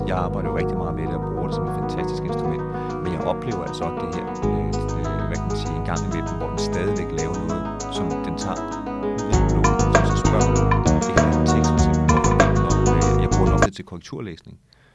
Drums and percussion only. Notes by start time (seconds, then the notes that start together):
0.01 shaker
0.15 shaker
0.45 shaker
0.61 shaker
0.76 shaker
1.06 shaker
1.22 shaker
1.37 shaker
1.67 shaker
1.82 shaker
1.97 shaker
2.28 shaker
2.32 shaker
2.37 shaker
2.40 shaker
2.48 shaker
2.51 shaker
2.55 shaker
2.58 shaker
2.90 shaker
3.05 shaker
3.21 shaker
3.51 shaker
3.67 shaker
3.82 shaker
4.12 shaker
4.35 shaker
4.43 shaker
4.73 shaker
4.89 shaker
5.04 shaker
5.35 shaker
5.50 shaker
5.66 shaker
5.96 shaker
6.12 shaker
6.27 shaker
6.58 shaker
6.73 shaker
6.96 shaker
7.18 shaker
7.34 shaker
7.49 shaker
7.80 shaker
7.95 shaker
8.10 shaker
8.41 shaker
8.56 shaker
8.72 shaker
9.19 shaker
9.32 kick, open hi-hat, shaker
9.49 shaker
9.64 low woodblock, shaker
9.79 open hi-hat, shaker
9.95 snare, open hi-hat, shaker
10.11 shaker
10.25 shaker
10.41 open hi-hat, shaker
10.56 open hi-hat, shaker
10.71 low woodblock
10.86 kick, shaker
11.02 open hi-hat, shaker
11.17 snare, open hi-hat, shaker
11.33 shaker
11.49 shaker
11.64 open hi-hat, shaker
11.78 kick, open hi-hat, shaker
11.94 shaker
12.08 kick, low woodblock, shaker
12.17 low woodblock
12.24 open hi-hat, low woodblock, shaker
12.31 low woodblock
12.40 snare, open hi-hat, shaker
12.55 shaker
12.70 shaker
12.86 open hi-hat, shaker
13.01 open hi-hat, shaker
13.04 shaker
13.06 shaker
13.09 shaker
13.11 shaker
13.14 shaker
13.32 shaker
13.46 kick, open hi-hat, shaker
13.58 shaker
13.62 snare, open hi-hat, shaker